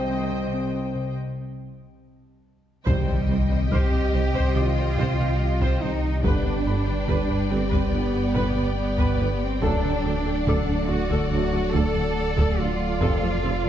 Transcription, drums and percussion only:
2.87 taiko medium
3.71 taiko medium
4.35 taiko medium
4.98 taiko medium
5.61 taiko medium
6.24 taiko medium
7.09 taiko medium
7.72 taiko medium
8.35 taiko medium
8.98 taiko medium
9.62 taiko medium
10.47 taiko medium
11.10 taiko medium
11.74 taiko medium
12.37 taiko medium
13.01 taiko medium

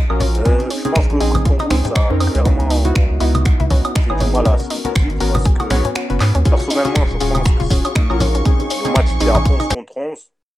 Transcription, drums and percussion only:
0.10 high woodblock medium
0.20 open hi-hat loud
0.20 muted conga medium
0.20 low conga medium
0.35 closed hi-hat soft
0.45 kick loud
0.45 closed hi-hat medium
0.60 closed hi-hat soft
0.60 muted conga soft
0.70 open hi-hat loud
0.85 closed hi-hat medium
0.85 muted conga medium
0.95 finger snap loud
0.95 kick loud
0.95 closed hi-hat medium
1.10 closed hi-hat soft
1.20 open hi-hat loud
1.35 closed hi-hat medium
1.35 high conga medium
1.35 low conga medium
1.35 high woodblock medium
1.45 kick loud
1.45 closed hi-hat medium
1.59 closed hi-hat soft
1.59 muted conga medium
1.59 high woodblock medium
1.70 finger snap medium
1.70 open hi-hat loud
1.70 low conga medium
1.85 closed hi-hat soft
1.85 low conga medium
1.95 finger snap loud
1.95 kick loud
1.95 closed hi-hat medium
2.10 muted conga medium
2.20 open hi-hat loud
2.20 high woodblock medium
2.35 closed hi-hat soft
2.45 kick loud
2.45 closed hi-hat medium
2.60 closed hi-hat soft
2.60 muted conga medium
2.70 open hi-hat loud
2.85 closed hi-hat medium
2.85 muted conga medium
2.95 finger snap loud
2.95 kick loud
2.95 closed hi-hat medium
3.20 open hi-hat loud
3.35 closed hi-hat medium
3.35 high conga medium
3.35 high woodblock medium
3.45 finger snap medium
3.45 kick loud
3.45 closed hi-hat medium
3.60 closed hi-hat soft
3.60 high conga medium
3.70 kick medium
3.70 open hi-hat medium
3.70 low conga medium
3.85 closed hi-hat medium
3.85 high woodblock medium
3.95 finger snap loud
3.95 kick loud
3.95 closed hi-hat medium
4.10 high woodblock medium
4.20 open hi-hat medium
4.20 muted conga medium
4.20 low conga medium
4.35 closed hi-hat medium
4.45 kick loud
4.45 closed hi-hat medium
4.60 closed hi-hat soft
4.60 muted conga medium
4.70 open hi-hat loud
4.84 closed hi-hat medium
4.84 muted conga medium
4.84 high conga medium
4.95 finger snap loud
4.95 kick loud
4.95 closed hi-hat medium
5.10 closed hi-hat soft
5.20 open hi-hat loud
5.34 closed hi-hat medium
5.34 high conga medium
5.34 low conga medium
5.34 high woodblock medium
5.45 kick loud
5.45 closed hi-hat medium
5.60 closed hi-hat soft
5.60 muted conga medium
5.60 high woodblock medium
5.70 finger snap medium
5.70 open hi-hat loud
5.70 low conga medium
5.84 closed hi-hat medium
5.84 low conga medium
5.95 finger snap loud
5.95 closed hi-hat medium
6.10 closed hi-hat soft
6.10 muted conga soft
6.20 clap medium
6.20 open hi-hat medium
6.20 high woodblock medium
6.35 closed hi-hat medium
6.45 kick loud
6.45 closed hi-hat medium
6.45 shaker soft
6.60 closed hi-hat soft
6.60 muted conga medium
6.60 shaker soft
6.70 open hi-hat loud
6.70 shaker medium
6.85 closed hi-hat medium
6.85 muted conga medium
6.85 shaker soft
6.95 finger snap loud
6.95 kick loud
6.95 closed hi-hat medium
6.95 shaker soft
7.10 shaker soft
7.20 open hi-hat loud
7.20 shaker medium
7.35 closed hi-hat medium
7.35 high conga medium
7.35 high woodblock medium
7.35 shaker soft
7.45 finger snap medium
7.45 kick loud
7.45 closed hi-hat medium
7.45 shaker soft
7.60 closed hi-hat soft
7.60 high conga medium
7.60 shaker soft
7.70 kick medium
7.70 open hi-hat loud
7.70 low conga medium
7.70 shaker medium
7.85 closed hi-hat medium
7.85 high woodblock medium
7.85 shaker soft
7.95 finger snap loud
7.95 kick loud
7.95 closed hi-hat medium
7.95 shaker soft
8.10 high woodblock medium
8.10 shaker soft
8.20 open hi-hat loud
8.20 muted conga medium
8.20 low conga medium
8.20 shaker medium
8.35 closed hi-hat medium
8.35 shaker soft
8.45 kick loud
8.45 closed hi-hat medium
8.45 shaker soft
8.60 closed hi-hat soft
8.60 muted conga medium
8.60 shaker soft
8.70 open hi-hat loud
8.70 shaker medium
8.85 closed hi-hat medium
8.85 muted conga medium
8.85 shaker soft
8.95 finger snap loud
8.95 kick loud
8.95 closed hi-hat medium
8.95 shaker soft
9.10 closed hi-hat soft
9.10 shaker soft
9.20 open hi-hat loud
9.20 shaker medium
9.35 closed hi-hat medium
9.35 high conga medium
9.35 low conga medium
9.35 high woodblock medium
9.35 shaker soft
9.45 kick loud
9.45 closed hi-hat medium
9.45 shaker soft
9.60 closed hi-hat soft
9.60 muted conga medium
9.60 high woodblock medium
9.60 shaker soft
9.70 finger snap medium
9.70 open hi-hat loud
9.70 low conga loud
9.70 shaker medium

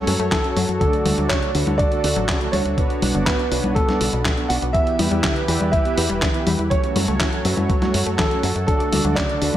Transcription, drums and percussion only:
0.07 open hi-hat loud
0.20 closed hi-hat soft
0.32 kick loud
0.32 snare loud
0.32 clap medium
0.32 closed hi-hat medium
0.44 closed hi-hat soft
0.57 open hi-hat medium
0.69 closed hi-hat soft
0.81 kick loud
0.81 closed hi-hat medium
0.93 closed hi-hat soft
1.06 open hi-hat medium
1.06 high conga medium
1.18 closed hi-hat soft
1.30 kick loud
1.30 snare loud
1.30 clap loud
1.30 closed hi-hat medium
1.42 closed hi-hat soft
1.55 open hi-hat medium
1.67 closed hi-hat soft
1.67 high conga medium
1.79 kick loud
1.79 closed hi-hat medium
1.92 closed hi-hat soft
2.04 open hi-hat loud
2.16 closed hi-hat soft
2.29 kick loud
2.29 snare loud
2.29 clap loud
2.29 closed hi-hat medium
2.41 closed hi-hat soft
2.53 open hi-hat medium
2.53 high conga medium
2.65 closed hi-hat soft
2.78 kick loud
2.78 closed hi-hat medium
2.90 closed hi-hat soft
3.02 open hi-hat loud
3.02 high conga medium
3.15 closed hi-hat soft
3.27 kick loud
3.27 snare loud
3.27 clap loud
3.27 closed hi-hat medium
3.39 closed hi-hat soft
3.52 open hi-hat medium
3.64 closed hi-hat soft
3.64 high conga medium
3.76 kick loud
3.76 closed hi-hat medium
3.89 snare soft
3.89 closed hi-hat soft
3.89 high conga medium
4.01 open hi-hat loud
4.13 closed hi-hat soft
4.25 kick loud
4.25 snare loud
4.25 clap medium
4.25 closed hi-hat medium
4.38 closed hi-hat soft
4.50 open hi-hat medium
4.62 closed hi-hat soft
4.74 kick loud
4.74 closed hi-hat medium
4.87 closed hi-hat soft
4.99 open hi-hat loud
4.99 high conga medium
5.12 closed hi-hat soft
5.24 kick loud
5.24 snare loud
5.24 clap medium
5.24 closed hi-hat medium
5.36 closed hi-hat soft
5.48 open hi-hat medium
5.61 closed hi-hat soft
5.61 high conga medium
5.73 kick loud
5.73 closed hi-hat medium
5.85 closed hi-hat soft
5.98 open hi-hat loud
6.10 closed hi-hat soft
6.22 kick loud
6.22 snare loud
6.22 clap medium
6.22 closed hi-hat medium
6.34 closed hi-hat soft
6.47 open hi-hat loud
6.47 high conga medium
6.59 closed hi-hat soft
6.71 kick loud
6.71 closed hi-hat medium
6.84 closed hi-hat soft
6.96 open hi-hat loud
6.96 high conga medium
7.08 closed hi-hat soft
7.20 kick loud
7.20 snare loud
7.20 clap medium
7.20 closed hi-hat medium
7.33 closed hi-hat soft
7.45 open hi-hat loud
7.57 closed hi-hat soft
7.57 high conga medium
7.70 kick loud
7.70 closed hi-hat medium
7.82 snare soft
7.82 closed hi-hat soft
7.82 high conga medium
7.94 open hi-hat loud
8.07 closed hi-hat soft
8.19 kick loud
8.19 snare loud
8.19 clap medium
8.19 closed hi-hat medium
8.31 closed hi-hat soft
8.43 open hi-hat medium
8.56 closed hi-hat soft
8.68 kick loud
8.68 closed hi-hat medium
8.80 closed hi-hat soft
8.93 open hi-hat loud
8.93 high conga medium
9.05 closed hi-hat soft
9.17 kick loud
9.17 snare loud
9.17 clap medium
9.17 closed hi-hat medium
9.29 closed hi-hat soft
9.42 open hi-hat loud

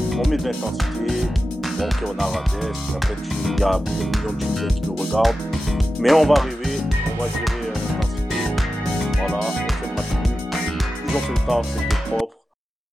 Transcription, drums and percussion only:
0.11 closed hi-hat soft
0.24 kick loud
0.24 closed hi-hat medium
0.39 closed hi-hat medium
0.39 high conga medium
0.53 open hi-hat loud
0.67 closed hi-hat soft
0.67 low conga medium
0.80 kick loud
0.80 clap loud
0.80 closed hi-hat loud
0.80 high conga medium
0.95 closed hi-hat medium
1.08 open hi-hat loud
1.22 kick soft
1.22 closed hi-hat soft
1.22 high conga medium
1.36 kick loud
1.36 closed hi-hat medium
1.51 closed hi-hat medium
1.63 clap medium
1.63 open hi-hat medium
1.63 high conga medium
1.78 closed hi-hat soft
1.91 kick loud
1.91 clap medium
1.91 closed hi-hat medium
2.06 closed hi-hat medium
2.19 open hi-hat medium
2.19 high conga medium
2.34 closed hi-hat soft
2.46 kick medium
2.46 closed hi-hat loud
2.61 closed hi-hat soft
2.61 high conga medium
2.75 open hi-hat loud
2.88 closed hi-hat soft
2.88 low conga medium
3.02 kick loud
3.02 clap loud
3.02 closed hi-hat medium
3.02 high conga medium
3.17 closed hi-hat medium
3.30 open hi-hat medium
3.44 closed hi-hat medium
3.44 high conga medium
3.58 kick loud
3.58 closed hi-hat loud
3.72 kick medium
3.72 closed hi-hat medium
3.86 open hi-hat loud
3.86 high conga medium
4.00 closed hi-hat soft
4.14 kick loud
4.14 clap loud
4.14 closed hi-hat medium
4.28 closed hi-hat medium
4.41 open hi-hat loud
4.41 high conga medium
4.56 closed hi-hat medium
4.70 kick loud
4.70 closed hi-hat medium
4.83 closed hi-hat medium
4.83 high conga medium
4.97 open hi-hat loud
5.11 closed hi-hat medium
5.11 low conga medium
5.25 kick loud
5.25 clap loud
5.25 closed hi-hat loud
5.25 high conga medium
5.40 closed hi-hat medium
5.53 open hi-hat loud
5.53 low conga medium
5.67 kick medium
5.67 closed hi-hat medium
5.67 high conga medium
5.80 kick loud
5.80 closed hi-hat loud
5.95 closed hi-hat medium
6.08 clap medium
6.08 open hi-hat loud
6.08 high conga medium
6.22 closed hi-hat medium
6.36 kick loud
6.36 clap loud
6.36 closed hi-hat medium
6.50 closed hi-hat medium
6.64 open hi-hat medium
6.64 high conga medium
6.77 closed hi-hat medium
6.91 kick loud
6.91 closed hi-hat loud
6.91 crash medium
7.06 closed hi-hat medium
7.06 high conga medium
7.19 open hi-hat loud
7.34 closed hi-hat soft
7.34 low conga medium
7.47 kick loud
7.47 clap loud
7.47 closed hi-hat medium
7.47 high conga medium
7.62 closed hi-hat medium
7.75 open hi-hat medium
7.89 closed hi-hat medium
7.89 high conga medium
8.02 kick loud
8.02 closed hi-hat medium
8.17 kick medium
8.17 closed hi-hat medium
8.30 open hi-hat loud
8.30 high conga medium
8.45 closed hi-hat soft
8.58 kick loud
8.58 clap loud
8.58 closed hi-hat medium
8.73 closed hi-hat medium
8.86 open hi-hat loud
8.86 high conga medium
9.01 closed hi-hat medium
9.13 kick loud
9.13 closed hi-hat medium
9.28 closed hi-hat medium
9.28 high conga medium
9.41 open hi-hat loud
9.56 closed hi-hat soft
9.56 low conga medium
9.69 kick loud
9.69 clap loud
9.69 closed hi-hat medium
9.69 high conga medium
9.83 closed hi-hat medium
9.97 open hi-hat loud
10.11 kick medium
10.11 closed hi-hat soft
10.11 high conga medium
10.25 kick loud
10.25 closed hi-hat loud
10.39 closed hi-hat medium
10.52 clap medium
10.52 open hi-hat loud
10.52 high conga medium
10.66 closed hi-hat medium
10.80 kick loud
10.80 clap loud
10.80 closed hi-hat medium
10.95 closed hi-hat medium
11.08 open hi-hat loud
11.08 high conga medium
11.22 closed hi-hat soft
11.36 kick loud
11.36 closed hi-hat loud
11.50 closed hi-hat soft
11.50 high conga medium
11.63 open hi-hat medium
11.78 closed hi-hat medium
11.78 low conga medium
11.91 kick loud
11.91 clap loud
11.91 closed hi-hat medium
11.91 high conga medium
12.05 closed hi-hat soft

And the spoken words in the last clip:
on met de l'intensité. Bon, ok, on a Rades, il y a, des millions de Tunisiens qui nous regardent. Mais on va arriver, on va gérer l'intensité. Voilà, on fait le match nul. Ils ont fait le taf, c'était propre.